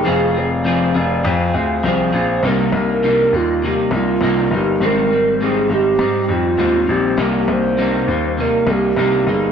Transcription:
X:1
M:4/4
L:1/16
Q:"Swing 16ths" 1/4=101
K:Cm
V:1 name="Soft synth lead"
A2 d6 c2 c2 c4 | B3 B3 F2 G2 F4 G2 | B4 A2 G4 F4 G2- | G2 c6 B2 G4 A2 |]
V:2 name="Clean electric guitar"
[F,CFA]2 [CFA]2 [F,CFA]2 [CFA]2 [F,CFA]2 [CFA]2 [F,CFA]2 [CFA]2 | [C,G,B,E]2 [G,B,E]2 [C,G,B,E]2 [G,B,E]2 [C,G,B,E]2 [G,B,E]2 [C,G,B,E]2 [G,B,E]2 | [A,,G,CE]2 [G,CE]2 [A,,G,CE]2 [G,CE]2 [A,,G,CE]2 [G,CE]2 [A,,G,CE]2 [G,CE]2 | [C,G,B,E]2 [G,B,E]2 [C,G,B,E]2 [G,B,E]2 [C,G,B,E]2 [G,B,E]2 [C,G,B,E]2 [G,B,E]2 |]
V:3 name="Grand piano" clef=bass
F,,,6 F,,,2 F,,2 D,,2 C,,2 B,,,2 | C,,2 C,,4 E,,3 z C,,2 C,,2 G,,,2 | A,,,6 A,,,2 A,,2 F,,2 E,,2 B,,,2 | C,,2 C,,4 E,,3 z C,,2 C,,2 G,,,2 |]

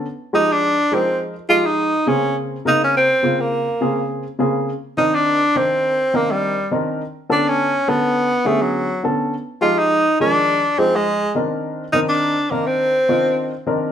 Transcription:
X:1
M:4/4
L:1/16
Q:"Swing 16ths" 1/4=104
K:Fm
V:1 name="Tenor saxophone"
z2 E =D3 C2 z2 F E3 _D2 | z2 E D C3 B,4- B, z4 | z2 E =D3 C4 B, G,3 z2 | z2 =D ^C3 =B,4 =A, ^F,3 z2 |
z2 F E3 =D4 C A,3 z2 | z2 E =D3 B, C6- C z2 |]
V:2 name="Grand piano"
z2 [F,A,EG]2 z2 [F,A,EB]2 z2 [F,A,EG]2 z2 [D,B,CA]2- | [D,B,CA]2 [D,B,CB]2 z2 [D,B,CF]2 z2 [D,B,CA]2 z2 [D,B,CA]2 | z2 [E,C=DB]2 z2 [E,CDB]2 z2 [E,CDB]2 z2 [E,CDB]2 | z2 [=D,=B,^C=A]2 z2 [D,B,CA]2 z2 [D,B,C_A]2 z2 [D,B,C=A]2 |
z2 [F,A,EG]2 z2 [E,F,A,B]2 z2 [F,A,EA]2 z2 [E,C=DB]2- | [E,C=DB]2 [E,CDB]2 z2 [E,CDB]2 z2 [E,CDF]2 z2 [E,CDB]2 |]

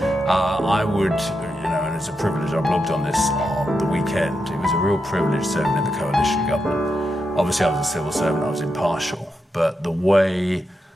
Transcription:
X:1
M:6/8
L:1/8
Q:3/8=40
K:A
V:1 name="Grand piano"
c2 e a2 g | a3 b2 a | g3 f z2 |]
V:2 name="Grand piano"
C,, [E,A,E]3 [E,A,E]2 | C,, [=G,A,E]3 [G,A,E]2 | D,, [F,A,D]3 [F,A,D]2 |]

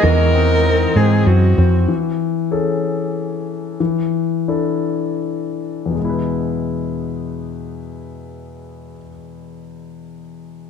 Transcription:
X:1
M:3/4
L:1/8
Q:1/4=84
K:A
V:1 name="Pedal steel guitar"
^d4- d z | z6 | z6 | z6 |
z6 |]
V:2 name="Cello"
^A3 G F2 | z6 | z6 | z6 |
z6 |]
V:3 name="String section"
[G,^B,^DF]6 | z6 | z6 | z6 |
z6 |]
V:4 name="Grand piano"
E, ^B, ^B B, B B, | E,2 [CGA]4 | E,2 [DEA]4 | [E,,B,,G,B,EB]6- |
[E,,B,,G,B,EB]6 |]
V:5 name="Fretless electric bass" clef=bass
E,,3 G,, F,, =F,, | z6 | z6 | z6 |
z6 |]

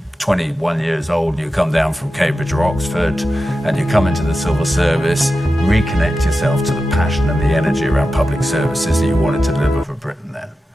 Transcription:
X:1
M:4/4
L:1/8
Q:1/4=122
K:C#m
V:1 name="Synth texture"
[Gg]8- | [Gg]8- | [Gg]8- | [Gg]8 |
[Ee]8 |]
V:2 name="Analog synth pad"
[C,G,EB]8- | [C,G,EB]8- | [C,G,EB]8- | [C,G,EB]8 |
[C,G,EB]8 |]
V:3 name="Analog synth bass" clef=bass
C,, C,, C, C, E,, C,, C,, C,, | C, C, E,, C,, C,, C,, C, C, | E,, C,, C,, C,, C, C, E,, C,, | C,, C,, C, C, E,, C,, C,, G, |
C,, C,, C, C, E,, C,, C,, C,, |]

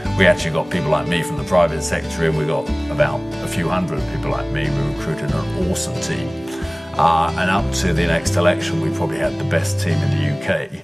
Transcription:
X:1
M:4/4
L:1/8
Q:1/4=91
K:G
V:1 name="Twelve-string acoustic guitar"
[G,B,DA] [B,DA] [G,B,DA] [B,DA] [G,B,DA] [B,DA] [G,B,DA] [B,DA] | [D,F,A,DE] [A,DE] [D,F,A,DE] [A,DE] [F,A,DE] [A,DE] [D,F,A,DE] [A,DE] | [A,,E,G,CE] [G,CE] [A,,E,G,CE] [G,CE] [E,G,CE] [G,CE] [A,,E,G,CE] [G,CE] | [C,E,G,CE] [G,CE] [C,E,G,CE] [G,CE] [E,G,CE] [G,CE] [C,E,G,CE] [G,CE] |]
V:2 name="Upright bass" clef=bass
G,,, D,,3 D,,4 | D,, A,,,3 A,,,4 | A,,, E,,3 E,,3 C,,- | C,, G,,3 G,,4 |]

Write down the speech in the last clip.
we actually got people like me from the private sector, and we got about a few hundred people like me. We recruited an awesome team. Uh, and up to the next election, we probably had the best team in the UK